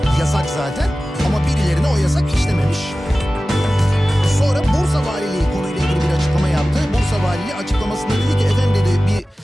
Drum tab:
CC |------------|------------|------------|x-----------|
HH |x-x-x-x-x-x-|x-x-x-x-x-x-|x-x-x-------|x-x-x-x-x-x-|
SD |------o-----|------o-----|------oooooo|------o-----|
BD |o---o-------|o---o-------|o---o-------|o---o-------|